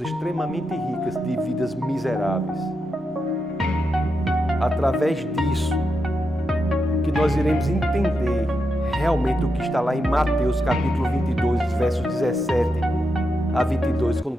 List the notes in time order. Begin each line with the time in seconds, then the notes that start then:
0.04 D#3 C#4 F#4 D#5 A#5
0.27 D#3
0.38 F#5
0.49 F#3
0.71 F#5
0.93 F5
1.16 D#5
1.38 D#4 D#5
1.60 D#4
1.82 D#3 F5 A#5
2.05 D#3
2.16 F#5
2.27 F#3
2.49 F#5
2.93 D#5
3.16 D#4 C#5
3.38 D#4
3.60 D#2 C#3 D#3 F#3 C#4 F#4 D#5 A#5
3.82 D#3
3.94 F#5
4.05 F#3
4.27 D#2 F#5
4.49 F5
4.71 D#5
4.93 D#4 D#5
5.16 D#4
5.38 D#2 D#3 C#5 A#5
5.60 D#3
5.71 F#5
5.82 F#3
6.05 F#5
6.49 D#2 D#5
6.71 D#4 C#5
6.93 D#4
7.15 C#2 G#2 C#3 F3 G#3 F4 G#5
7.38 C#3
7.49 D#2 F5
7.60 F3
7.66 C#2
7.82 C#2 F5
8.04 D#5
8.27 C#5
8.49 C#5
8.71 C#5
8.93 A#1 D3 A#3 D5 A#5
9.15 D3
9.27 F#5
9.38 F3
9.60 F5
10.04 A#1 D#5
10.26 D5
10.49 D5
10.71 D#2 C#3 D#3 F#3 D#4 F#4 C#5 A#5
10.93 D#3
11.05 F#5
11.16 F#3
11.38 D#2 F#5
11.60 F5
11.82 D#5
12.05 D#4 D#5
12.27 D#4
12.49 D#2 D#3 D#5 A#5
12.71 D#3
12.82 F#5
12.93 F#3
13.16 F#5
13.60 D#2 D#5
13.82 D#4 C#5
14.04 D#4